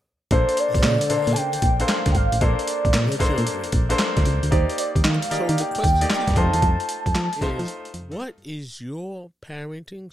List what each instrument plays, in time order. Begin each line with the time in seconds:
0.31 fm bass A#1, grand piano A#3 D4 A4 C5, soft synth lead C5, kick, closed hi-hat
0.49 closed hi-hat
0.57 soft synth lead D5, closed hi-hat
0.75 fm bass A#1, kick, closed hi-hat
0.83 fm bass A#2, snare, clap, closed hi-hat
1.01 closed hi-hat
1.09 fm bass A#2, grand piano A#3 D4 A4 C5, closed hi-hat
1.27 fm bass A#2, closed hi-hat
1.32 soft synth lead A5, closed hi-hat
1.37 soft synth lead G5
1.53 closed hi-hat
1.62 fm bass A#1, kick, closed hi-hat
1.80 grand piano A#3 D4 A4 C5, soft synth lead F5, closed hi-hat
1.89 snare, clap, closed hi-hat
2.06 fm bass D2, kick, snare, closed hi-hat
2.12 fm bass G#1, soft synth lead F5 G5, kick, closed hi-hat
2.32 fm bass A1, closed hi-hat
2.41 fm bass A#1, grand piano A#3 D4 A4 C5, soft synth lead D5, kick, closed hi-hat
2.59 closed hi-hat
2.67 closed hi-hat
2.85 fm bass A#1, kick, closed hi-hat
2.94 fm bass A#2, snare, clap, closed hi-hat
3.12 closed hi-hat
3.19 fm bass A#2, grand piano A#3 D4 A4 C5, kick, closed hi-hat
3.38 fm bass A#2, closed hi-hat
3.47 closed hi-hat
3.64 closed hi-hat
3.72 fm bass A#1, kick, closed hi-hat
3.89 grand piano A#3 D4 A4 C5, closed hi-hat
3.99 snare, clap, closed hi-hat
4.17 fm bass D2, kick, snare, closed hi-hat
4.25 fm bass C#2, closed hi-hat
4.43 fm bass D2, closed hi-hat
4.51 fm bass D#2, grand piano A#3 D#4 G4 D5, soft synth lead C5, kick, closed hi-hat
4.70 closed hi-hat
4.78 soft synth lead D5, closed hi-hat
4.96 fm bass D#2, kick, closed hi-hat
5.04 fm bass D#3, soft synth lead F5, snare, clap, closed hi-hat
5.22 closed hi-hat
5.30 fm bass D#3, grand piano A#3 D#4 G4 D5, closed hi-hat
5.49 fm bass D#3, closed hi-hat
5.58 soft synth lead G5, closed hi-hat
5.75 closed hi-hat
5.84 fm bass D#2, kick, closed hi-hat
6.01 grand piano A#3 D#4 G4 D5, closed hi-hat
6.10 snare, clap, closed hi-hat
6.28 fm bass G2, kick, snare, closed hi-hat
6.36 fm bass F2, grand piano A3 D#4 F4 C5, soft synth lead A5, kick, closed hi-hat
6.53 fm bass E2, closed hi-hat
6.62 fm bass F2, kick, closed hi-hat
6.80 closed hi-hat
6.89 closed hi-hat
7.06 fm bass F2, kick, closed hi-hat
7.15 fm bass F3, snare, clap, closed hi-hat
7.33 closed hi-hat
7.41 fm bass F3, grand piano A3 D#4 F4 C5, kick, closed hi-hat
7.59 fm bass F3, closed hi-hat
7.68 closed hi-hat
7.85 closed hi-hat
7.94 fm bass F2, closed hi-hat
8.11 grand piano A3 D#4 F4 A4, closed hi-hat
8.20 snare, clap, closed hi-hat
8.38 fm bass G2, closed hi-hat
8.46 fm bass D#2, closed hi-hat
8.64 fm bass E2, closed hi-hat